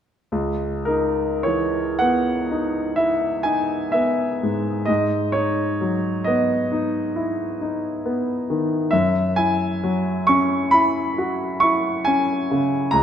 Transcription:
0.32 C#2
0.85 D#4 A#4
1.43 E3 C#5
1.99 B3 F#5
2.51 D#4
2.96 E4 E5
3.43 D#4 G#5
3.92 B3 E5
4.43 G#2
4.85 G#2 D#5
5.32 D#4 C#5
5.81 F#3
6.24 B3 D#5
6.72 D#4
7.16 E4
7.61 D#4
8.06 B3
8.50 D#3
8.91 F#2 E5
9.36 E4 G#5
9.83 F#3
10.27 C#4 C#6
10.71 E4 B5
11.18 F#4
11.60 E4 C#6
12.05 C#4 G#5
12.51 C#3
12.91 C#2 A#5

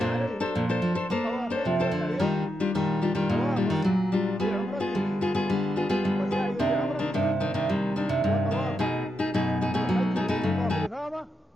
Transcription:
0.00 A#2 A#3 D4 A4 C5
0.40 D4 A4 C5
0.55 A#2 F3
0.69 D4 A4 C5
0.82 F3
0.95 D4 A4 C5
1.10 A#3 D4 A4 C5
1.50 D4 A4 C5
1.65 C3 F3
1.80 D4 A4 C5
1.91 D3
2.19 D#3 G3 D4 F4
2.60 G3 D4 F4
2.75 A#2 D#3 G3 D4 F4
3.02 G3 D4 F4
3.15 D#3 G3 D4 F4
3.29 A#2 D#3
3.56 G3 D4 F4
3.70 D#3
3.85 A#2 F#3
4.12 G3 D4 F4
4.39 G3 B3 F4 G#4
4.80 B3 F4 G#4
4.95 D3 G3
5.21 B3 F4 G#4
5.35 G3 B3 F4 G#4
5.49 D3 G3
5.76 B3 F4 G#4
5.89 G3 B3 F4 G#4
6.04 D3 G3
6.31 B3 F4 G#4
6.59 C3 D#3 A#3 D4
6.99 D#3 A#3 D4
7.14 G2 C3 D#3 A#3 D4
7.40 D#3 A#3 D4
7.54 C3 D#3 A#3 D4
7.69 C3 G3
7.96 D#3 A#3 D4
8.09 C3
8.24 G2 C3
8.51 D#3 A#3 D4
8.79 B2 A3 D#4 G#4
9.19 A3 D#4 G#4
9.34 F#2 B2 A3 D#4 G#4
9.61 A3 D#4 G#4
9.74 B2 A3 D#4 G#4
9.89 B2 F#3
10.16 A3 D#4 G#4
10.28 B2 A3 D#4 G#4
10.43 F#2 C#3
10.70 D#3 A3 D#4 G#4

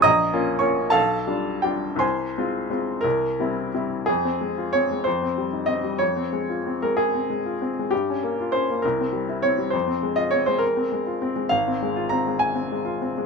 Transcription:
0.02 A#1 D#5 A#5 D#6
0.33 A#3 C#4 F4
0.59 A#3 C#4 F4 C#5 C#6
0.90 B1 A4 F5 A5
1.27 G3 D4 F4
1.62 G3 D4 F4 G4 G5
1.96 C2 C5 G#5 C6
2.38 G#3 C4 F4
2.70 G#3 C4 F4
3.01 C2 A#4
3.40 G3 C4 E4
3.74 G3 C4 E4
4.06 F2 G#4
4.25 C4
4.41 G#3
4.58 F4
4.73 C4 C#5
4.91 G#3
5.04 F2 C5
5.22 C4
5.38 G3
5.53 D#4
5.66 C4 D#5
5.84 G3
5.98 F2 C#5
6.17 C4
6.33 G#3
6.50 F4
6.66 C4
6.82 G#3 A#4
6.97 G#4
7.14 C4
7.30 G#3
7.46 F4
7.62 C4
7.79 G#3
7.91 G2 G4
8.10 C#4
8.23 A#3
8.40 F4
8.52 C#4 C5
8.70 A#3
8.82 C2 A#4
9.01 C4
9.12 G3
9.29 E4
9.42 C4 C#5
9.58 G3
9.70 F2 C5
9.87 C4
10.03 G#3
10.16 F4 D#5
10.31 C4 C#5
10.46 G#3 C5
10.58 A#4
10.77 C4
10.92 G#3
11.06 F4
11.22 C4
11.36 G#3
11.49 G#1 F5
11.68 C4
11.82 G#3
11.96 F4
12.09 C4 A#5
12.27 G#3
12.39 G#5
12.55 C4
12.72 G#3
12.85 F4
13.02 C4
13.18 G#3

